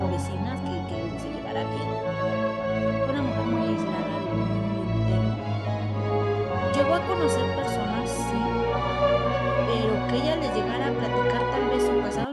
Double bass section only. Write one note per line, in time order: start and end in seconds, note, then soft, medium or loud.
0.00 0.28 F#1 soft
0.34 0.85 F#1 soft
0.91 1.41 A1 medium
1.48 1.98 A1 soft
2.04 2.54 A1 soft
2.60 3.10 A1 medium
3.16 3.65 G#1 medium
3.71 4.20 G#1 medium
4.27 4.76 A1 medium
4.83 5.32 A1 medium
5.39 6.45 G#1 medium
6.49 7.61 F#1 medium
7.61 8.70 A#1 medium
8.72 12.15 B1 medium
12.14 12.24 C#2 soft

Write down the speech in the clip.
o vecinas que, que se llevara bien. Fue una mujer muy aislada del mundo entero. Llegó a conocer personas, sí, pero que ella le llegara a platicar tal vez su pasado,